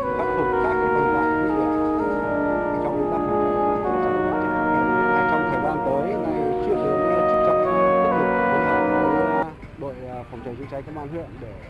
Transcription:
0.03 tuba D#2, euphonium A#3, trombone section F#4, cornet B4
0.53 cornet A#4
1.03 trombone section D#4
1.50 cornet G#4
1.99 tuba A#1, euphonium G#3, trombone section D4, french horn section D4, cornet A#4
2.48 french horn section F4
2.92 euphonium G#3, trombone section D4, cornet G#4
3.84 tuba D#2, euphonium F#3, trombone section A#3, french horn section D#4, cornet F#4
4.33 cornet A#4
4.82 french horn section F#4
5.30 french horn section F4
5.78 french horn section D#4
6.26 french horn section F#4
6.71 euphonium F#3, trombone section A#3, cornet D#5
7.65 tuba F#2, euphonium F#3, trombone section A#3, cornet C#5
8.12 cornet B4
8.61 french horn section D#4
9.05 french horn section C#4, cornet A#4

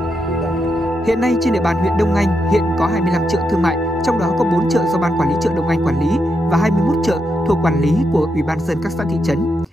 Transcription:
Already playing: synth drone E2 E3, ambient pad E4 B4 F#5 A5, synth texture E5
7.60 synth drone E2 E3

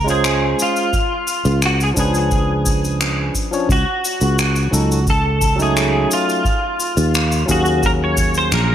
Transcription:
Already playing: fretless electric bass C#2
0.04 tine electric piano G#3 C#4 F4, cabasa
0.10 pedal steel guitar G#4, tine electric piano C5
0.24 finger snap, cabasa
0.59 pedal steel guitar F4, cabasa
0.76 cabasa
0.93 kick, cabasa
1.27 cabasa
1.45 fretless electric bass C#2, cabasa
1.62 pedal steel guitar F#4, finger snap, cabasa
1.80 pedal steel guitar G#4, cabasa
1.94 fretless electric bass C#2, tine electric piano F3 C#4 D4, kick, cabasa
1.99 pedal steel guitar G#4, tine electric piano B4
2.14 cabasa
2.31 kick, cabasa
2.66 kick, cabasa
2.84 cabasa
3.01 finger snap, cabasa
3.35 kick, cabasa
3.51 tine electric piano F3 C#4 D4 C#5, cabasa
3.69 fretless electric bass C#2, pedal steel guitar F#4, kick, cabasa
4.05 cabasa
4.21 fretless electric bass C#2, cabasa
4.39 finger snap, cabasa
4.56 cabasa
4.71 fretless electric bass C#2, tine electric piano F#3 C#4 D#4 A4, cabasa
4.92 cabasa
5.07 pedal steel guitar A4, kick, cabasa
5.41 kick, cabasa
5.56 tine electric piano F#3 C#4 D#4, cabasa
5.61 tine electric piano A3, pedal steel guitar G#4
5.77 finger snap, cabasa
6.11 pedal steel guitar F4, cabasa
6.29 cabasa
6.45 kick, cabasa
6.80 cabasa
6.97 fretless electric bass D#2, cabasa
7.14 finger snap, cabasa
7.32 cabasa
7.46 fretless electric bass D#2, tine electric piano F#3 C#4 F5, kick, cabasa
7.50 pedal steel guitar F#4, tine electric piano G#4
7.66 cabasa
7.83 pedal steel guitar A#4, kick, cabasa
8.04 pedal steel guitar C#5
8.17 kick, cabasa
8.34 pedal steel guitar C5, cabasa
8.52 fretless electric bass A#1, pedal steel guitar A#4, finger snap, cabasa

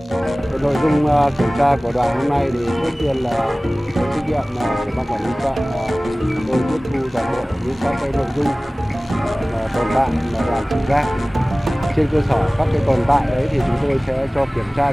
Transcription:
Already playing: double bass A#1, marimba F5
0.10 double bass F2, accordion C#4 F4 A#4, marimba A#4 C#5, bombo rim, high conga, short guiro
0.26 marimba C5 D#5, high conga, short guiro
0.43 double bass F1, bombo low, cowbell, high conga, long guiro
0.74 accordion C4 F4 A4, bombo rim, high conga, high timbale, short guiro
0.91 low conga, high timbale, short guiro
1.07 double bass F1, bombo low, cowbell, high conga, low timbale, long guiro
1.23 bombo rim, low timbale
1.39 double bass C2, accordion C4 F4 A4, bombo rim, high conga, low conga, low timbale, short guiro
1.55 high conga, low timbale, short guiro
1.71 double bass A#1, bombo low, cowbell, long guiro
1.87 high conga
2.03 accordion C#4 F4 A#4, marimba C#5, bombo rim, cowbell, high conga, short guiro
2.20 marimba A#4, short guiro
2.35 double bass F2, marimba F4, bombo low, cowbell, high conga, long guiro
2.51 high conga
2.67 double bass F2, accordion C#4 F4 A#4, marimba A#4, bombo rim, cowbell, high conga, short guiro
2.84 short guiro
3.00 double bass C#2, bombo low, cowbell, long guiro
3.16 high conga
3.31 accordion C#4 F4 G#4, marimba C#5, bombo rim, cowbell, high conga, short guiro
3.47 marimba A#4, short guiro
3.63 double bass G#1, marimba F4, bombo low, cowbell, high conga, long guiro
3.96 double bass G#1, accordion C#4 F4 G#4, marimba C#5, bombo low, bombo rim, cowbell, high conga, low conga, low timbale, short guiro
4.12 short guiro
4.28 double bass G#1, bombo low, cowbell, long guiro
4.45 high conga
4.60 accordion C4 D#4 G#4, bombo rim, cowbell, high conga, short guiro
4.76 short guiro
4.92 double bass D#2, bombo low, cowbell, high conga, long guiro
5.08 marimba G#5
5.24 double bass F#1, accordion C4 D#4 G#4, bombo rim, cowbell, high conga, short guiro
5.40 marimba F5, short guiro
5.56 double bass F1, marimba E5, bombo low, cowbell, high timbale, long guiro
5.72 marimba D#5, high conga, high timbale
5.88 accordion C4 F4 A4, marimba A4, bombo rim, cowbell, high conga, high timbale, short guiro
6.05 marimba F4, high conga, low timbale, short guiro
6.20 double bass C2, marimba D#4, bombo low, cowbell, high conga, long guiro
6.36 marimba A3, low timbale
6.52 double bass C2, accordion C4 F4 A4, marimba C4, bombo rim, cowbell, high conga, low conga, low timbale, short guiro
6.69 low timbale, short guiro
6.85 double bass A#1, bombo low, cowbell, long guiro
7.01 high conga
7.17 accordion C#4 F4 A#4, bombo rim, cowbell, high conga, short guiro
7.33 short guiro
7.49 double bass F2, bombo low, cowbell, high conga, long guiro
7.65 high conga
7.81 double bass F2, accordion C#4 F4 A#4, bombo rim, cowbell, high conga, short guiro
7.97 short guiro
8.13 double bass C#2, marimba F5, bombo low, cowbell, long guiro
8.30 bombo rim, high conga
8.45 accordion C#4 F4 G#4, marimba G#5, bombo rim, cowbell, high conga, short guiro
8.62 short guiro
8.78 double bass G#1, marimba G#5, bombo low, cowbell, high conga, long guiro
8.94 marimba F5, high conga
9.10 double bass G#1, accordion C#4 F4 G#4, bombo rim, cowbell, high conga, low conga, short guiro
9.25 marimba D#5, short guiro
9.42 double bass G#1, bombo low, cowbell, long guiro
9.58 high conga
9.74 accordion C4 D#4 G#4, bombo rim, cowbell, high conga, short guiro
9.90 high conga, short guiro
10.06 double bass D#2, bombo low, cowbell, high conga, long guiro
10.38 double bass D#2, accordion C4 D#4 G#4, bombo rim, cowbell, high conga, short guiro
10.55 short guiro
10.70 double bass F1, marimba F5, bombo low, cowbell, high timbale, long guiro
10.87 bombo rim, high conga, high timbale
11.02 accordion C4 F4 A4, marimba A5, bombo rim, cowbell, high conga, short guiro
11.19 high conga, short guiro
11.35 double bass C2, marimba A5, bombo low, cowbell, high conga, low timbale, long guiro
11.51 marimba F5, low conga
11.66 double bass C2, accordion C4 F4 C5, bombo low, bombo rim, cowbell, low conga, low timbale, short guiro
11.83 marimba F5, low conga, low timbale, short guiro
11.99 double bass A#1, bombo low, high conga, long guiro
12.15 marimba G#4
12.31 accordion C#4 F4 A#4, marimba A#4, bombo rim, high conga, short guiro
12.47 short guiro
12.63 double bass F2, marimba A#4, bombo low, high conga, long guiro
12.80 marimba C#5, high conga
12.95 double bass F2, accordion C#4 F4 A#4, marimba C#5, bombo rim, high conga, short guiro
13.11 short guiro
13.27 double bass C#2, marimba D#5, bombo low, high conga, long guiro
13.44 marimba C#5
13.60 accordion C#4 F4 G#4, marimba F5, bombo rim, high conga, short guiro
13.76 short guiro
13.92 double bass G#1, bombo low, high conga, long guiro

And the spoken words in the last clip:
Cái nội dung à, kiểm tra của đoàn hôm nay thì trước tiên là với trách nhiệm à, trưởng ban quản lý chợ à, tôi tiếp thu toàn bộ những các cái nội dung ờ, mà tồn tại, mà đoàn chỉ ra. Trên cơ sở các cái tồn tại đấy thì chúng tôi sẽ cho kiểm tra